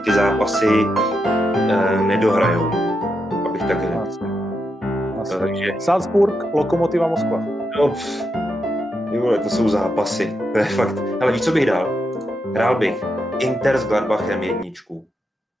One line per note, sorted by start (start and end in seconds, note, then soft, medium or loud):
0.08 0.33 C2 loud
0.08 0.33 C3 loud
0.08 0.50 G5 medium
0.08 0.50 E6 medium
0.08 0.50 G6 loud
0.38 0.54 A#3 medium
0.38 0.55 C4 medium
0.38 0.55 E4 medium
0.54 0.67 E5 medium
0.54 0.68 E6 loud
0.67 0.92 G1 medium
0.67 0.92 G2 medium
0.67 0.95 D5 medium
0.67 0.90 D6 loud
0.96 1.12 A#3 medium
0.96 1.13 C4 medium
0.96 1.13 E4 medium
0.96 1.10 C5 medium
0.96 1.11 C6 loud
1.11 1.26 G4 medium
1.11 1.26 G5 medium
1.24 1.49 F2 medium
1.24 1.50 A3 loud
1.24 1.53 F4 medium
1.24 1.53 C5 medium
1.24 1.49 F5 loud
1.54 1.78 A2 medium
1.54 1.79 C4 medium
1.54 1.69 G4 medium
1.54 1.69 G5 loud
1.70 1.84 A4 medium
1.70 1.85 A5 medium
1.84 2.08 G2 medium
1.84 2.09 A#3 medium
1.84 1.98 A#4 medium
1.84 1.99 A#5 medium
1.98 2.27 A4 medium
1.98 2.22 A5 medium
2.14 2.37 A2 medium
2.14 2.38 C4 medium
2.28 2.43 D5 medium
2.28 2.43 D6 loud
2.43 2.68 A#1 medium
2.43 2.68 A#2 medium
2.43 2.57 C5 medium
2.43 2.58 C6 medium
2.58 2.73 A#4 medium
2.58 2.73 A#5 medium
2.72 2.89 F3 medium
2.72 2.89 D4 medium
2.72 2.90 F4 medium
2.72 2.87 G4 medium
2.72 2.87 G5 loud
2.88 3.02 A4 soft
2.88 3.03 A5 medium
3.01 3.27 F1 medium
3.01 3.27 F2 medium
3.01 3.30 A#4 medium
3.01 3.30 F5 medium
3.01 3.25 A#5 medium
3.31 3.48 F3 medium
3.31 3.48 D4 soft
3.31 3.48 F4 soft
3.31 3.60 A4 medium
3.31 3.60 A5 medium
3.60 3.86 C2 medium
3.60 3.86 C3 medium
3.60 5.35 G4 medium
3.60 5.35 E5 medium
3.60 5.35 G5 medium
3.91 4.08 C3 soft
3.91 4.08 C4 medium
3.91 4.08 E4 medium
4.21 4.46 G1 medium
4.21 4.46 G2 medium
4.51 4.67 C3 soft
4.51 4.67 C4 soft
4.51 4.68 E4 soft
4.81 5.06 C2 medium
4.81 5.06 C3 medium
5.12 5.27 C3 medium
5.12 5.28 C4 soft
5.12 5.28 E4 medium
5.40 5.65 G1 soft
5.40 5.65 G2 medium
5.40 5.68 D5 medium
5.69 5.86 C3 soft
5.69 5.86 C4 soft
5.69 5.87 E4 soft
5.69 6.16 C5 medium
6.00 6.24 F2 medium
6.00 6.17 A3 soft
6.29 6.45 A3 soft
6.29 6.45 C4 soft
6.29 6.46 F4 soft
6.29 6.43 D5 medium
6.43 6.58 E5 medium
6.57 6.82 C2 medium
6.57 6.72 D5 medium
6.73 7.00 C5 medium
6.87 7.03 A3 soft
6.87 7.03 C4 soft
6.87 7.04 F4 soft
7.01 7.16 F5 medium
7.16 7.41 A2 medium
7.16 7.34 C#4 soft
7.16 7.58 E5 medium
7.46 7.62 A3 soft
7.46 7.62 C#4 soft
7.46 7.62 G4 soft
7.60 7.83 E5 medium
7.75 8.00 E2 soft
7.89 8.17 G5 medium
8.04 8.20 A3 soft
8.04 8.20 C#4 soft
8.04 8.21 G4 soft
8.20 8.34 E5 medium
8.34 8.59 D2 medium
8.34 8.52 F3 soft
8.34 8.48 F5 medium
8.49 8.63 D5 medium
8.63 8.79 A3 soft
8.63 8.80 D4 soft
8.63 8.80 F4 soft
8.63 8.78 E5 medium
8.79 8.93 F5 medium
8.92 9.18 A2 soft
8.92 9.06 D5 medium
9.07 9.35 D5 medium
9.22 9.38 A3 soft
9.22 9.38 D4 soft
9.22 9.38 F4 soft
9.37 9.51 E5 medium
9.51 9.76 D2 medium
9.51 9.69 F3 soft
9.51 9.79 D5 medium
9.81 9.97 A3 soft
9.81 9.98 D4 soft
9.81 9.98 F4 soft
9.81 9.96 C5 medium
9.96 10.11 D5 medium
10.10 10.35 A2 soft
10.10 10.38 C5 medium
10.39 10.56 A3 soft
10.39 10.56 D4 soft
10.39 10.56 F4 soft
10.39 10.86 B4 medium
10.69 10.94 G2 medium
10.69 10.86 B3 soft
10.97 11.14 G3 soft
10.97 11.14 D4 soft
10.97 11.14 F4 soft
10.97 11.12 C5 medium
11.12 11.27 D5 medium
11.26 11.52 D2 soft
11.26 11.41 C5 medium
11.40 11.69 B4 medium
11.55 11.71 G3 soft
11.55 11.72 D4 soft
11.55 11.72 F4 soft
11.70 11.85 D5 medium
11.85 12.10 C3 medium
11.85 12.03 E4 medium
11.85 12.20 C5 medium
12.15 12.31 A#3 soft
12.15 12.31 C4 soft
12.15 12.31 E4 soft
12.28 12.52 C5 medium
12.44 12.69 G2 medium
12.57 12.86 E5 medium
12.73 12.89 A#3 soft
12.73 12.89 C4 soft
12.73 12.90 E4 soft
12.87 13.02 C5 medium
13.02 13.27 F2 medium
13.02 13.20 A3 soft
13.02 13.17 D5 medium
13.18 13.32 C5 medium
13.32 13.48 A3 soft
13.32 13.49 C4 soft
13.32 13.49 F4 medium
13.32 13.47 D5 medium
13.47 13.61 E5 medium
13.61 13.86 C2 soft
13.61 13.74 C5 medium
13.76 13.99 C5 medium
13.91 14.07 A3 soft
13.91 14.07 C4 soft
13.91 14.07 F4 medium
14.05 14.20 D5 medium
14.19 14.45 F2 medium
14.19 14.37 A3 soft
14.19 14.43 C5 medium
14.49 14.63 A3 soft
14.49 14.63 C4 soft
14.49 14.63 F4 medium
14.49 14.63 A#4 medium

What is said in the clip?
ty zápasy uh, nedohrajou, abych tak řekl. Vlastně. Takže Salzburg, Lokomotiva Moskva. no, pff, vole, to jsou zápasy. To je fakt. Ale víš, co bych dal? Hrál bych. Inter s Gladbachem jedničku.